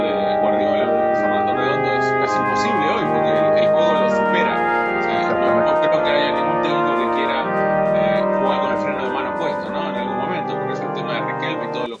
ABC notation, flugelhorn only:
X:1
M:4/4
L:1/8
Q:1/4=81
K:Ebmix
V:1 name="Flugelhorn"
G2 G2 A2 A2 | G z E B A G F E | =D E F E G G E2 | =D2 D A G F E D |]